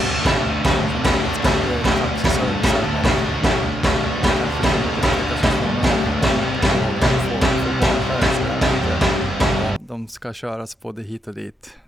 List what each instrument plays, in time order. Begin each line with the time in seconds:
Already playing: distorted electric guitar D3
0.02 picked electric bass D2, distorted electric guitar D4
0.06 distorted electric guitar A3
0.21 picked electric bass A2, distorted electric guitar D3 A3 D4, kick, crash
0.26 snare
0.43 picked electric bass D2
0.64 picked electric bass D2, kick, snare, crash
0.82 picked electric bass D2, distorted electric guitar D4
0.86 distorted electric guitar A3
1.01 picked electric bass D2, distorted electric guitar D3 A3, kick, snare, crash
1.06 distorted electric guitar D4
1.23 picked electric bass D2, distorted electric guitar A3 D4
1.42 picked electric bass D2, distorted electric guitar D3 A3 D4, kick, snare, crash
1.62 picked electric bass D2, distorted electric guitar D4
1.66 distorted electric guitar A3
1.83 picked electric bass D2, distorted electric guitar D3 A3 D4, kick, snare, crash
2.04 picked electric bass D2
2.24 picked electric bass D2, kick, snare, crash
2.42 picked electric bass G2, distorted electric guitar A3 D4
2.62 picked electric bass A2, distorted electric guitar D3 A3 D4, kick, snare, crash
2.82 picked electric bass D2, distorted electric guitar A3 D4
3.02 picked electric bass D2, distorted electric guitar D3 A3, kick, snare, crash
3.06 distorted electric guitar D4
3.21 picked electric bass D2, distorted electric guitar A3 D4
3.42 picked electric bass A2, distorted electric guitar D3 A3 D4, kick, snare, crash
3.63 picked electric bass D2
3.83 picked electric bass D2, kick, snare, crash
4.01 picked electric bass D2, distorted electric guitar A3 D4
4.21 picked electric bass D2, distorted electric guitar D3 A3 D4, kick, snare, crash
4.41 picked electric bass D2, distorted electric guitar A3 D4
4.62 picked electric bass D2, distorted electric guitar D3 A3 D4, kick, snare, crash
4.82 picked electric bass D2, distorted electric guitar D4
4.86 distorted electric guitar A3
5.00 picked electric bass D2, distorted electric guitar D3 A3 D4, kick, snare, crash
5.24 picked electric bass D2
5.43 picked electric bass D2, kick, snare, crash
5.60 picked electric bass G2, distorted electric guitar A3 D4
5.80 picked electric bass A2, distorted electric guitar D3 A3, kick, crash
5.84 distorted electric guitar D4, snare
6.01 picked electric bass D2, distorted electric guitar D4
6.05 distorted electric guitar A3
6.20 picked electric bass C2, distorted electric guitar C3 G3 C4, kick, snare, crash
6.40 picked electric bass C2, distorted electric guitar G3 C4
6.59 picked electric bass G2, distorted electric guitar C3 G3 C4, kick, snare, crash
6.82 picked electric bass C2
7.01 picked electric bass C2, kick, snare, crash
7.20 picked electric bass C2, distorted electric guitar C4
7.24 distorted electric guitar G3
7.40 picked electric bass C2, distorted electric guitar C3 G3 C4, kick, snare, crash
7.59 picked electric bass C2, distorted electric guitar G3 C4
7.79 picked electric bass C2, distorted electric guitar C3 G3, kick, snare, crash
7.83 distorted electric guitar C4
8.01 picked electric bass C2, distorted electric guitar G3 C4
8.19 picked electric bass C2, distorted electric guitar C3 G3 C4, kick, snare, crash
8.41 picked electric bass C2
8.61 picked electric bass C2, kick, snare, crash
8.79 picked electric bass E2, distorted electric guitar C4
8.83 distorted electric guitar G3
8.99 picked electric bass G2, distorted electric guitar C3 G3 C4, kick, snare, crash
9.18 picked electric bass F#1, distorted electric guitar G3 C4
9.37 distorted electric guitar G2 D3 G3, kick, snare, crash
9.41 picked electric bass G1
9.59 picked electric bass G1, distorted electric guitar D3 G3